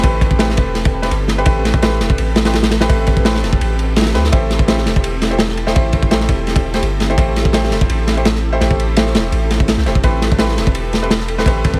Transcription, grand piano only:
0.04 0.38 A3 loud
0.04 0.38 C4 medium
0.04 0.38 G4 medium
0.04 0.38 B4 loud
0.39 0.91 A3 medium
0.39 0.91 C4 medium
0.39 0.91 G4 medium
0.39 0.91 B4 medium
1.02 1.10 A3 medium
1.02 1.10 C4 medium
1.02 1.10 G4 medium
1.02 1.10 B4 medium
1.38 1.45 A3 loud
1.38 1.45 C4 medium
1.38 1.45 G4 medium
1.38 1.45 B4 loud
1.46 1.80 A3 loud
1.46 1.80 C4 medium
1.46 1.80 G4 medium
1.46 1.80 B4 loud
1.82 2.34 A3 medium
1.82 2.34 C4 medium
1.82 2.34 G4 medium
1.82 2.34 B4 loud
2.45 2.53 A3 medium
2.45 2.53 C4 medium
2.45 2.53 G4 medium
2.45 2.53 B4 loud
2.81 2.88 A3 loud
2.81 2.88 C4 medium
2.81 2.88 G4 medium
2.81 2.88 B4 loud
2.89 3.23 A3 loud
2.89 3.23 C4 medium
2.89 3.23 G4 medium
2.89 3.23 B4 loud
3.25 3.77 A3 medium
3.25 3.77 C4 medium
3.25 3.77 G4 medium
3.25 3.77 B4 loud
4.14 4.23 A3 medium
4.14 4.23 C4 medium
4.14 4.23 G4 medium
4.14 4.23 B4 medium
4.32 4.66 A3 loud
4.32 4.66 E4 medium
4.32 4.66 G4 medium
4.32 4.66 C5 loud
4.68 5.20 A3 medium
4.68 5.20 E4 medium
4.68 5.20 G4 medium
4.68 5.20 C5 loud
5.31 5.38 A3 medium
5.31 5.38 E4 medium
5.31 5.38 G4 medium
5.31 5.38 C5 medium
5.67 5.74 A3 medium
5.67 5.74 E4 medium
5.67 5.74 G4 medium
5.67 5.74 C5 loud
5.75 6.09 A3 loud
5.75 6.09 E4 medium
5.75 6.09 G4 medium
5.75 6.09 C5 loud
6.11 6.63 A3 medium
6.11 6.63 E4 medium
6.11 6.63 G4 medium
6.11 6.63 C5 loud
6.74 6.81 A3 medium
6.74 6.81 E4 medium
6.74 6.81 G4 medium
6.74 6.81 C5 medium
7.10 7.17 A3 loud
7.10 7.17 E4 medium
7.10 7.17 G4 medium
7.10 7.17 C5 loud
7.18 7.52 A3 loud
7.18 7.52 E4 medium
7.18 7.52 G4 medium
7.18 7.52 C5 loud
7.54 8.06 A3 medium
7.54 8.06 E4 medium
7.54 8.06 G4 medium
7.54 8.06 C5 loud
8.17 8.24 A3 medium
8.17 8.24 E4 medium
8.17 8.24 G4 medium
8.17 8.24 C5 medium
8.52 8.59 A3 medium
8.52 8.59 E4 medium
8.52 8.59 G4 medium
8.52 8.59 C5 loud
8.61 8.95 A3 loud
8.61 8.95 E4 medium
8.61 8.95 G4 medium
8.61 8.95 C5 loud
8.97 9.48 A3 medium
8.97 9.48 E4 medium
8.97 9.48 G4 medium
8.97 9.48 C5 medium
9.86 9.94 A3 medium
9.86 9.94 E4 medium
9.86 9.94 G4 medium
9.86 9.94 C5 medium
10.04 10.38 A3 loud
10.04 10.38 C4 medium
10.04 10.38 G4 medium
10.04 10.38 B4 loud
10.39 10.91 A3 medium
10.39 10.91 C4 medium
10.39 10.91 G4 medium
10.39 10.91 B4 loud
11.02 11.10 A3 medium
11.02 11.10 C4 medium
11.02 11.10 G4 medium
11.02 11.10 B4 medium
11.38 11.45 A3 medium
11.38 11.45 C4 medium
11.38 11.45 G4 medium
11.38 11.45 B4 loud
11.47 11.79 A3 loud
11.47 11.79 C4 medium
11.47 11.79 G4 medium
11.47 11.79 B4 loud

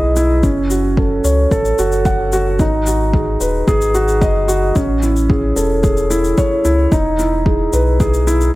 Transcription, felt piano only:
0.00 0.46 D#4 medium
0.00 0.17 E4 medium
0.00 0.45 G#4 medium
0.00 0.45 B4 medium
0.00 0.15 D#5 medium
0.17 0.42 E4 medium
0.43 0.69 C#4 medium
0.70 0.96 F#4 medium
0.97 1.23 A4 medium
1.24 1.50 C#5 medium
1.51 1.77 A4 loud
1.79 2.04 F#4 medium
2.06 2.31 F#5 medium
2.33 2.59 F#4 medium
2.60 2.85 D#4 medium
2.87 3.13 F#4 medium
3.14 3.40 G#4 medium
3.41 3.66 B4 medium
3.68 3.93 G#4 loud
3.94 4.20 F#4 loud
4.21 4.47 D#5 loud
4.48 4.74 F#4 medium
4.76 5.01 C#4 medium
5.03 5.29 E4 medium
5.29 5.55 G#4 medium
5.56 5.82 A4 medium
5.83 6.09 G#4 medium
6.10 6.36 E4 medium
6.38 6.64 C#5 loud
6.65 6.91 E4 medium
6.92 7.18 D#4 medium
7.19 7.45 E4 medium
7.46 7.72 G#4 medium
7.73 7.99 B4 medium
8.00 8.26 G#4 medium
8.27 8.53 E4 loud

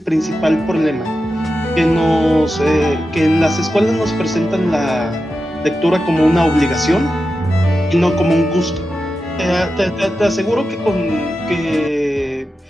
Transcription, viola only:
0.15 0.47 F#3 soft
0.46 0.77 A3 soft
0.76 1.07 F#3 soft
1.05 1.33 A3 soft
1.33 1.64 A3 soft
1.63 1.94 B3 soft
1.92 2.24 A3 soft
2.22 2.50 B3 soft
2.51 2.82 G3 soft
2.80 3.10 B3 soft
3.10 3.42 G3 soft
3.40 3.71 B3 soft
3.72 4.03 A3 soft
4.02 4.35 C#4 soft
4.33 4.67 A3 soft
4.65 4.96 C#4 soft
5.27 5.86 D4 soft
5.87 6.16 D4 soft
6.16 6.45 B3 soft
6.46 7.03 B3 soft
7.04 7.33 B3 soft
7.64 7.93 D4 soft
7.94 8.24 D#4 soft
8.25 8.57 D#4 soft
8.90 9.21 C#4 soft
9.21 9.40 C#4 soft
9.38 9.70 B3 soft
9.71 9.86 B3 soft
9.86 10.16 A3 soft
10.17 10.48 A3 soft
10.48 10.78 A3 soft
10.79 11.08 A3 soft
11.09 11.38 B3 soft
11.39 11.67 B3 soft
11.68 11.88 C#4 soft

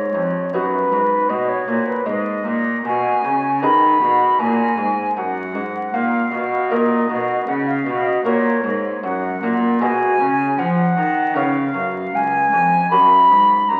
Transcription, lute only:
0.00 0.11 G#2 soft
0.14 0.49 F2 soft
0.54 0.88 F#2 soft
0.54 2.03 B3 soft
0.54 2.03 D#4 soft
0.54 2.03 F#4 soft
0.92 1.26 G#2 soft
1.29 1.64 B2 soft
1.68 2.02 A#2 soft
2.06 2.42 G#2 soft
2.06 2.44 G#3 soft
2.45 2.81 A#2 soft
2.85 3.20 B2 soft
3.25 3.59 C#3 soft
3.62 3.97 D#3 soft
3.62 4.35 B3 soft
3.62 4.36 D#4 soft
3.62 5.13 G#4 soft
4.01 4.36 B2 soft
4.39 4.74 A#2 soft
4.77 5.12 G#2 soft
5.17 5.51 F#2 soft
5.55 5.90 G#2 soft
5.94 6.28 A#2 soft
6.32 6.67 B2 soft
6.71 7.05 A#2 soft
6.71 7.05 A#3 soft
6.71 8.21 D#4 soft
6.71 8.21 A#4 soft
7.09 7.44 B2 soft
7.48 7.82 C#3 soft
7.86 8.21 B2 soft
8.25 8.60 A#2 soft
8.25 9.77 A#3 soft
8.25 9.77 F#4 soft
8.25 9.78 A#4 soft
8.64 8.99 G#2 soft
9.03 9.38 F#2 soft
9.43 9.78 A#2 medium
9.81 10.16 B2 soft
9.81 11.32 G#3 soft
9.81 11.32 F#4 soft
9.81 11.33 D#5 soft
10.20 10.55 C#3 medium
10.59 10.94 F3 medium
10.97 11.32 D#3 medium
11.35 11.71 C#3 medium
11.35 12.87 B3 soft
11.35 12.87 F4 soft
11.35 12.87 C#5 soft
11.74 12.09 F#2 soft
12.53 12.87 F2 medium
12.91 13.26 F#2 soft
12.91 13.26 A#3 soft
12.91 13.79 F#4 soft
12.91 13.79 C#5 soft
13.30 13.65 G#2 soft
13.70 13.79 F#2 soft

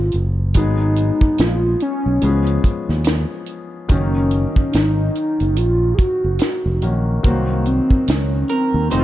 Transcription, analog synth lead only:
0.00 0.15 F4 loud
0.57 1.42 D#4 loud
1.40 1.82 F4 medium
1.82 2.61 C#4 medium
3.92 4.71 C#4 medium
4.72 5.58 D#4 medium
5.57 5.96 F4 medium
5.94 6.82 F#4 loud
5.94 5.99 G#4 medium
7.27 7.68 A#3 medium
7.67 8.11 C4 loud
8.10 8.51 C#4 medium
8.52 9.04 C4 loud

